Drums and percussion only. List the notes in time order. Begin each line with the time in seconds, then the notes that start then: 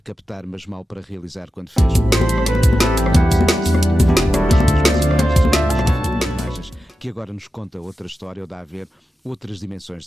1.78 kick, closed hi-hat, high conga
1.95 kick, closed hi-hat, muted conga, shaker
2.12 snare, closed hi-hat
2.21 muted conga, high conga
2.29 closed hi-hat, shaker
2.38 cross-stick
2.46 cross-stick, closed hi-hat
2.55 muted conga
2.63 kick, closed hi-hat, shaker
2.73 high conga
2.80 snare, closed hi-hat, muted conga
2.97 closed hi-hat, shaker
3.06 cross-stick
3.15 kick, closed hi-hat, muted conga, high conga
3.32 kick, closed hi-hat, shaker
3.41 muted conga
3.48 snare, closed hi-hat
3.57 high conga
3.66 open hi-hat, shaker
3.74 cross-stick, muted conga
3.83 closed hi-hat
4.00 kick, closed hi-hat, muted conga, shaker
4.09 high conga
4.17 snare, closed hi-hat
4.26 kick
4.34 cross-stick, closed hi-hat, muted conga, shaker
4.51 kick, closed hi-hat, high conga
4.60 muted conga
4.68 kick, closed hi-hat, shaker
4.85 snare, closed hi-hat
4.94 muted conga, high conga
5.02 closed hi-hat, shaker
5.11 cross-stick
5.19 cross-stick, closed hi-hat, muted conga
5.36 kick, closed hi-hat, shaker
5.45 high conga
5.53 snare, closed hi-hat, muted conga
5.70 closed hi-hat, shaker
5.79 cross-stick, muted conga
5.87 kick, closed hi-hat, high conga
6.04 kick, closed hi-hat, shaker
6.12 muted conga
6.21 snare, closed hi-hat, shaker
6.31 high conga
6.39 open hi-hat, muted conga, shaker
6.47 cross-stick
6.56 closed hi-hat
6.72 kick, closed hi-hat, muted conga, shaker
6.81 high conga
6.90 snare, closed hi-hat
6.98 kick, muted conga
7.07 cross-stick, closed hi-hat, shaker